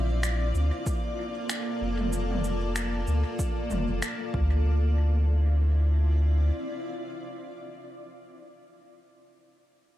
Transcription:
Already playing: sub bass A#1, ambient pad A#3 C4 F4 A4 D5
0.23 finger snap, shaker
0.55 sub bass D2, shaker
0.86 kick, shaker
1.50 finger snap, shaker
1.81 sub bass F1
1.99 mid tom
2.13 shaker
2.31 mid tom
2.44 shaker
2.76 finger snap, shaker
3.07 sub bass D2, shaker
3.39 kick, shaker
3.70 sub bass F1, mid tom, shaker
3.89 sub bass F1
4.02 finger snap, shaker
4.34 sub bass D2, ambient pad C4, kick
4.45 ambient pad E4
4.87 ambient pad F4
4.95 ambient pad D5

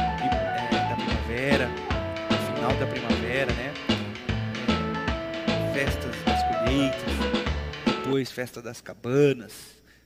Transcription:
Already playing: upright bass C#2, steel-string acoustic guitar A2 E3 A3 C#4 E4
0.07 clean electric guitar A5
0.18 steel-string acoustic guitar C#4 E4, clean electric guitar F#5, ride
0.32 upright bass G#1, steel-string acoustic guitar B2, clean electric guitar E5, kick, ride
0.46 clean electric guitar F#5
0.58 clean electric guitar A5, muted upright bass stroke, ride
0.71 upright bass A1, steel-string acoustic guitar C#3, clean electric guitar F#5, snare, ride
0.85 clean electric guitar A5
0.98 snare
1.07 steel-string acoustic guitar D3, snare
1.11 upright bass D2, kick, ride
1.37 ride
1.51 upright bass E2, steel-string acoustic guitar D3 A3 D4 F#4, clean electric guitar A4, snare, ride
1.76 steel-string acoustic guitar D4 F#4, clean electric guitar A4, muted upright bass stroke, ride
1.90 upright bass F#2, steel-string acoustic guitar A2, clean electric guitar E4, kick, snare, ride
2.16 muted upright bass stroke, ride
2.29 upright bass G#2, steel-string acoustic guitar D3 A3 D4 F#4, clean electric guitar E4, snare, ride
2.56 clean electric guitar D4, muted upright bass stroke, snare, ride
2.70 upright bass A2, steel-string acoustic guitar D3, kick, ride
2.95 muted upright bass stroke, snare, ride
3.09 upright bass E2, steel-string acoustic guitar D3 A3 D4 F#4, snare, ride
3.35 steel-string acoustic guitar D4 F#4, muted upright bass stroke, ride
3.49 steel-string acoustic guitar C#3, kick, snare, ride
3.75 muted upright bass stroke, ride
3.89 upright bass G#2, steel-string acoustic guitar B2, snare, ride
4.15 muted upright bass stroke, ride
4.29 upright bass A2, steel-string acoustic guitar A2, kick, ride
4.54 snare, ride
4.68 upright bass E2, steel-string acoustic guitar E3 A3 C#4 E4, clean electric guitar A4, snare, ride
4.94 steel-string acoustic guitar C#4 E4, clean electric guitar A4, muted upright bass stroke, ride
5.07 steel-string acoustic guitar E2, clean electric guitar E4, kick, snare, ride
5.33 snare, ride
5.47 upright bass A1, steel-string acoustic guitar E3 A3 C#4 E4, clean electric guitar E4, snare, ride
5.72 steel-string acoustic guitar C#4 E4, clean electric guitar D4, snare, ride
5.86 steel-string acoustic guitar E2, upright bass E2, kick, ride
6.13 ride
6.26 upright bass D2, steel-string acoustic guitar D3 G#3 B3 E4, clean electric guitar F#5, snare, ride
6.51 steel-string acoustic guitar B3 E4, clean electric guitar E5, ride
6.65 upright bass B1, steel-string acoustic guitar B2, clean electric guitar C#5, kick, ride
6.79 clean electric guitar E5
6.92 clean electric guitar C#5, muted upright bass stroke, ride
7.06 upright bass C#2, steel-string acoustic guitar C#3, clean electric guitar B4, snare
7.20 clean electric guitar B4, snare
7.32 muted upright bass stroke, snare
7.46 upright bass D2, steel-string acoustic guitar D3, kick, ride
7.72 muted upright bass stroke, ride
7.86 upright bass E2, steel-string acoustic guitar D3 A3 D4 F#4, clean electric guitar A4, snare, ride

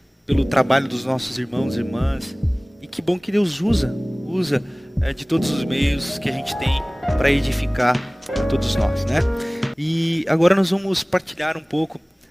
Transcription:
0.30 felt piano G#2 F#3 A#3 B3 C#4 D#4, kick
0.75 closed hi-hat
1.56 felt piano F#2 G#3 A#3, closed hi-hat
1.61 felt piano C#4 D#4
2.01 kick
2.43 kick, closed hi-hat
3.27 closed hi-hat
3.67 felt piano B2 F#3 G#3, kick
3.72 felt piano C#4 D#4
4.13 closed hi-hat
4.56 snare
4.97 kick, closed hi-hat
5.37 felt piano C#2 F3 G#3 A#3
5.42 felt piano B3 D#4
5.82 felt piano C#5, kick, closed hi-hat
6.09 felt piano D#5
6.24 felt piano F5, snare
6.51 felt piano G#5
6.66 felt piano A#5, kick, closed hi-hat
7.03 felt piano F5
7.08 fingered electric bass G#1, felt piano F#3 A#3 B3 C#4 D#4 D#5, kick, shaker
7.37 shaker
7.52 closed hi-hat, shaker
7.79 shaker
7.94 snare, shaker
8.22 shaker
8.29 felt piano C5
8.33 fingered electric bass F#1, felt piano G#3 A#3 C#4 D#4 C#5, closed hi-hat, shaker
8.62 shaker
8.75 felt piano C#4 C#5, kick
8.80 shaker
9.07 shaker
9.17 felt piano A#3 A#4, kick, closed hi-hat, shaker
9.62 snare, shaker

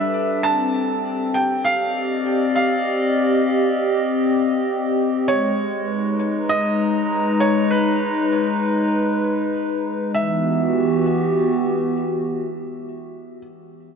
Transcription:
Already playing: analog synth pad G3 D4 A4 B4, felt piano E5
0.43 analog synth pad C4, felt piano A5
1.10 analog synth pad G4
1.34 felt piano G5
1.65 felt piano F5
1.69 analog synth pad D5
1.84 analog synth pad D#5
2.55 felt piano F5
5.28 analog synth pad G#3, felt piano C#5
5.70 analog synth pad B4
5.80 analog synth pad D#4
6.27 analog synth pad A#5
6.49 felt piano D#5
7.40 felt piano C#5
7.71 felt piano B4
10.14 analog synth pad E3, felt piano E5
10.24 analog synth pad B3
10.33 analog synth pad F#4
10.42 analog synth pad G4

